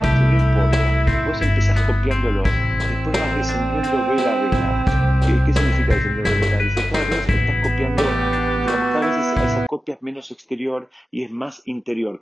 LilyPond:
<<
  \new Staff \with { instrumentName = "Tenor saxophone" } { \time 7/8 \key a \minor \tempo 4 = 87 e'2. r8 | r2. r8 | r2. r8 | r4 g'4 fis'8 e'4 | }
  \new Staff \with { instrumentName = "Clean electric guitar" } { \time 7/8 \key a \minor g'4 e'8 c'8 e'8 b8 c'8 | e'4 c'8 d'8 c'8 e'8 e'8 | g'4 e'8 c'8 e'8 b'8 c'8 | e'4 a8 d'8 a8 e'8 e'8 | }
  \new Staff \with { instrumentName = "Alto saxophone" } { \time 7/8 \key a \minor a2. r8 | c'2.~ c'8~ | c'2. r8 | b2.~ b8 | }
  \new Staff \with { instrumentName = "Upright bass" } { \clef bass \time 7/8 \key a \minor c,4. a,8 g,,4. | a,,2 r4 a,,8 | c,4. a,8 g,,4. | a,,2 r4 a,,8 | }
  \new DrumStaff \with { instrumentName = "Drums" } \drummode { \time 7/8 <hh bd>8 hh8 <hh sn>8 <hh bd>8 hh8 <hh sn>8 hh8 | <hh bd>8 <hh sn>8 <hh sn>8 hh8 hh8 <hh sn>8 <hh bd>8 | <hh bd>8 <hh sn>8 <hh sn>8 <hh bd>8 sn16 sn8 sn16 sn16 sn16 | <hh bd>8 hh8 <hh sn>8 hh8 <hh sn>8 hh8 <hh bd>8 | }
>>